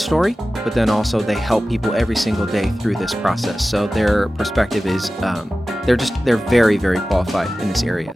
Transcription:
0.07 D2 A#3, muted clean electric guitar stroke, closed hi-hat
0.23 muted clean electric guitar stroke, muted fingered electric bass stroke, closed hi-hat
0.39 A#1 G#3, closed hi-hat
0.54 G#3 C4 D4 G#4 C5 F5, closed hi-hat
0.71 A#1, muted clean electric guitar stroke, closed hi-hat
0.86 A#3 D4 G#4 C5 F5, snare, closed hi-hat
1.03 A#2, muted clean electric guitar stroke, kick, closed hi-hat
1.19 G#3 C4 D4, muted clean electric guitar stroke, closed hi-hat
1.35 B1 G#3 D4 G#4 C5 F5, snare, closed hi-hat
1.51 A#2 F3 A#3, closed hi-hat
1.67 A#1 C4 D4, muted clean electric guitar stroke
1.83 G#3 C4 D4 G#4 C5 F5, closed hi-hat
2.00 D2, kick, closed hi-hat
2.15 G#3 C4 D4, muted clean electric guitar stroke, snare, closed hi-hat
2.31 F2 A#2 F3 D4 G#4 C5 F5, snare, closed hi-hat
2.47 G#3 C4 D4, muted clean electric guitar stroke, open hi-hat
2.63 G#2 A#3, muted clean electric guitar stroke, kick, closed hi-hat
2.79 A#2, muted clean electric guitar stroke, closed hi-hat
2.95 G#3 D4 G#4 C5 F5, closed hi-hat
3.11 G#3 C4 D4, muted clean electric guitar stroke, muted fingered electric bass stroke, closed hi-hat
3.27 A#2, muted clean electric guitar stroke, closed hi-hat
3.43 A#3 D4 G#4 C5 F5, muted fingered electric bass stroke, snare, closed hi-hat
3.59 A#1, muted clean electric guitar stroke, kick, closed hi-hat
3.74 G#3 C4 D4, muted clean electric guitar stroke, closed hi-hat
3.91 E2 G#3 D4 G#4 C5 F5, snare, closed hi-hat
4.07 D#2 D#3 A#3, kick, closed hi-hat
4.23 C#4 F4, muted clean electric guitar stroke
4.38 G3 C#4 F4 G4 A#4 F5, closed hi-hat
4.55 kick, closed hi-hat
4.71 G3 C#4 F4, muted clean electric guitar stroke, snare, closed hi-hat
4.87 G2 D#3 C#4 G4 A#4 F5, snare, closed hi-hat
5.03 G3 C#4 F4, muted clean electric guitar stroke, open hi-hat
5.18 G2 A#3, muted clean electric guitar stroke, closed hi-hat
5.35 muted fingered electric bass stroke, muted clean electric guitar stroke, closed hi-hat
5.51 D#2 G3
5.67 G3 C#4 F4 G4 A#4 F5, closed hi-hat
5.83 D#2, muted clean electric guitar stroke, closed hi-hat
5.99 A#3 C#4 G4 A#4 F5, snare, closed hi-hat
6.15 D#3, muted clean electric guitar stroke, kick
6.30 G3 C#4 F4, muted clean electric guitar stroke, closed hi-hat
6.46 E2 G3 C#4 G4 A#4 F5, snare, closed hi-hat
6.62 D#3 A#3, closed hi-hat
6.79 D#2 C#4 F4, muted clean electric guitar stroke, closed hi-hat
6.95 G3 C#4 F4 G4 A#4 F5, closed hi-hat
7.11 F2, kick, closed hi-hat
7.27 G3 C#4 F4, muted clean electric guitar stroke, snare, closed hi-hat
7.43 G2 D#3 C#4 G4 A#4 F5, snare, closed hi-hat
7.59 G3 C#4 F4, muted clean electric guitar stroke, open hi-hat
7.75 A#2 A#3, muted clean electric guitar stroke, kick, closed hi-hat
7.90 D#3, muted clean electric guitar stroke
8.07 C#3 C#4

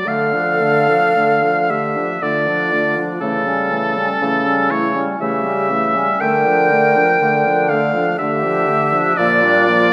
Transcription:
0.05 D3 A3 A4 F5
0.33 F3 D4
0.60 D3 A3
0.88 F3 D4
1.15 D3 A3
1.42 F3 D4
1.70 D3 A3 G4 E5
1.96 F3 D4
2.22 D3 A3 F4 D5
2.47 F3 D4
2.72 D3 A3
2.96 F3 D4
3.21 C#3 E3 A3 C#4 A4
3.46 G3 C#4
3.71 E3 A3
3.96 G3 C#4
4.21 C#3 E3 A3
4.46 G3 C#4
4.70 E3 A3 E4 C#5
4.95 G3 C#4
5.19 C#3 E3 A3 G4 E5
5.44 G3 C#4
5.70 E3 A3
5.95 G3 C#4
6.19 D3 A3 A#4 G5
6.46 F3 D4
6.70 D3 A3
6.95 F3 D4
7.21 D3 A3
7.45 F3 D4
7.69 D3 A3 A4 F5
7.95 F3 D4
8.19 D3 A3 G4 E5
8.43 F3 D4
8.67 D3 A3
8.93 F3 D4
9.17 A#2 F3 A#3 F4 D5
9.43 G3 D4
9.67 F3 A#3

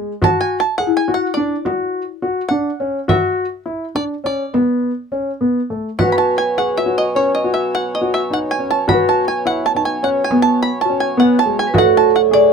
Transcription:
Already playing: G#3
0.22 F#4 A5, frame drum
0.41 G#5
0.60 A5
0.78 G#4 F#5, frame drum
0.87 E4
0.97 G#5
1.08 F#4, frame drum
1.14 F#5
1.34 D4 D5
1.65 F#4, frame drum
2.22 F#4
2.49 D4 F#5
2.80 C#4
3.08 F#4 E5, frame drum
3.66 E4
3.95 D4 D5, frame drum
4.24 C#4 D5, frame drum
4.54 B3, frame drum
4.83 frame drum
5.12 C#4, frame drum
5.41 B3, frame drum
5.70 A3, frame drum
5.99 B2 F#3 C#4 F#4 B4 F#5, frame drum
6.12 B5
6.18 A5
6.38 G#5
6.57 G#4 F#5, frame drum
6.77 F#4 E5
6.86 F#4, frame drum
6.98 D#5
7.15 C#4 C#5
7.35 D#5
7.44 F#4
7.54 E5
7.75 F#5
7.95 D#5
8.01 F#4
8.14 E5
8.30 D#4 F#5
8.51 G#5
8.59 C#4
8.71 A5
8.88 F#4 B5, frame drum
8.93 B4
9.09 A5
9.28 G#5
9.45 E4 F#5, frame drum
9.66 A5
9.75 D#4 A5, frame drum
9.85 G#5
10.03 C#4 F#5
10.24 G#5
10.31 B3, frame drum
10.42 A5
10.62 B5
10.81 A5
10.85 C#4 F#4
11.00 G#5
11.17 B3 F#5
11.39 A5
11.46 G#3
11.59 G#5
11.67 B4
11.73 D2 A2 F#4 A4, frame drum
11.78 F#5
11.97 A5
12.16 F#5
12.31 G#4 D5, frame drum

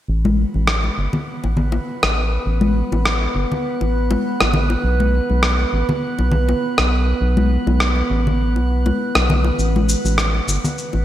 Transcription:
0.08 A1 B3 B4
0.25 high conga
0.54 A1, high conga
0.67 cross-stick
0.84 high conga
0.98 G1
1.13 low conga
1.44 A1, high bongo
1.57 low conga
1.72 high bongo
2.03 A1, cross-stick
2.46 A1
2.61 high conga
2.92 A1, high bongo, high conga
3.05 cross-stick
3.35 G1
3.52 low conga
3.81 A1, high bongo
4.11 high bongo, high conga
4.41 A1, cross-stick, high bongo
4.54 low conga
4.70 high bongo
4.84 B1
5.00 high conga
5.30 B1, high conga
5.43 cross-stick
5.59 high conga
5.73 A1
5.89 low conga
6.19 B1, high bongo
6.32 low conga
6.49 high bongo
6.78 B1, cross-stick
7.21 B1
7.37 high conga
7.67 B1, high bongo, high conga
7.80 cross-stick
7.96 high conga
8.10 A1
8.27 low conga
8.56 B1, high bongo
8.86 high bongo, high conga
9.15 B1, cross-stick, high bongo
9.30 low conga
9.45 high bongo
9.58 A1, shaker
9.76 high conga
9.89 shaker
10.05 A1, high conga, shaker
10.18 cross-stick, shaker
10.34 high conga
10.48 G1, shaker
10.64 low conga, shaker
10.78 shaker
10.93 A1, high bongo

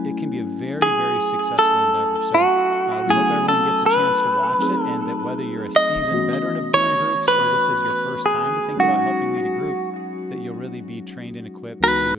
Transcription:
Already playing: F#3 A3 C#4 E4 G#5
0.82 G#4
1.59 A4
2.35 F#4
3.06 F#3 A3 B3 C#4 E4
3.10 G#4
3.49 A4
3.86 B4
4.58 F#3 A3 C4 D#4 G#4
4.84 A4
5.76 D#5
6.10 E3 A3 B3 C#4 F#4
6.74 C#5
7.28 B4
8.26 G#4
8.76 F#3 G#3 C#4 D#4 F#4
11.80 C#2 E3 G#3 B3 D#4 F#4 B4

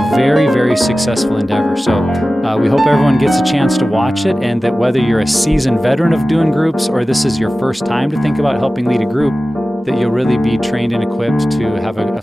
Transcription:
0.00 G#5
0.11 G#3 A#3 C4 C#4 F5
0.36 C#5
0.46 G#3 A#3 C4 C#4 C5
0.70 D#5
0.81 F1
1.16 G#3 A#3 C4 C#4
1.51 G#3 A#3 C4 C#4 G#5
1.86 F1 F2
2.09 F5
2.21 G#3 A#3 C4 C#4
2.56 G#3 A#3 C4 C#4
2.78 A5
2.92 D2
3.25 F#3 C4 D4 D#4 F#5
3.59 F#3 C4 D4 D#4
3.93 G2
4.29 G3 A3 A#3 F4
4.64 G3 A3 A#3 F4
4.98 D2
5.34 G3 A3 A#3 F4
5.68 G3 A3 A#3 F4
6.04 D2
6.40 G3 A3 A#3 F4
6.74 G3 A3 A#3 F4
7.10 D2
7.44 G3 A3 A#3 F4
7.80 G3 A3 A#3 F4
8.15 D2
8.51 G3 A3 A#3 F4
8.86 G3 A3 A#3 F4
9.20 D2
9.55 G3 A3 A#3 F4
9.89 G3 A3 A#3 F4
10.24 D2 D3
10.59 G3 A3 A#3 F4
10.93 G3 A3 A#3 F4
11.28 D2 D3
11.63 G3 A3 A#3 F4
11.98 G3 A3 A#3 F4

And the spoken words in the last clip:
very very successful endeavor so uh, we hope everyone gets a chance to watch it and that whether you're a seasoned veteran of doing groups or this is your first time to think about helping lead a group that you'll really be trained and equipped to have a, a